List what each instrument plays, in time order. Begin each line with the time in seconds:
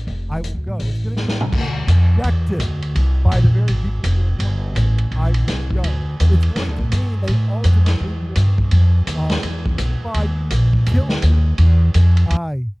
0.07 upright bass F1, open hi-hat
0.44 closed hi-hat
0.55 upright bass D2
0.67 upright bass A2
0.80 upright bass A1, open hi-hat
1.17 snare
1.29 snare
1.41 mid tom
1.52 upright bass D2, kick, crash
1.87 upright bass F2, hi-hat pedal, ride
2.24 upright bass E2, ride
2.59 upright bass D2, hi-hat pedal, ride
2.82 ride
2.95 upright bass C2, ride
3.31 upright bass A#1, hi-hat pedal, ride
3.68 upright bass G#1, ride
4.03 upright bass F1, hi-hat pedal, ride
4.39 upright bass G1, ride
4.75 upright bass A1, hi-hat pedal, ride
4.98 ride
5.11 upright bass A#1, ride
5.34 ride
5.48 upright bass C2, snare, hi-hat pedal, ride
5.70 kick
5.84 upright bass D2, ride
6.20 upright bass E2, hi-hat pedal, ride
6.42 ride
6.55 upright bass F2, snare, ride
6.68 upright bass D2
6.78 upright bass A#1, kick
6.91 upright bass G2, hi-hat pedal, ride
7.27 upright bass A2, ride
7.64 upright bass F2, hi-hat pedal, ride
7.86 snare, ride
8.00 upright bass E2
8.35 upright bass G2, hi-hat pedal, ride
8.58 kick
8.71 upright bass F2, ride
9.07 upright bass D#2, hi-hat pedal, ride
9.29 snare, ride
9.43 upright bass E2, ride
9.66 kick
9.78 upright bass B1, hi-hat pedal, ride
10.01 muted upright bass stroke
10.14 upright bass D#2, ride
10.51 upright bass A#1, hi-hat pedal, ride
10.73 kick
10.86 upright bass D2, ride
11.09 snare
11.22 upright bass D#2, hi-hat pedal, ride
11.58 upright bass E2, ride
11.94 upright bass F2, hi-hat pedal, ride
12.17 ride
12.30 upright bass D#2, ride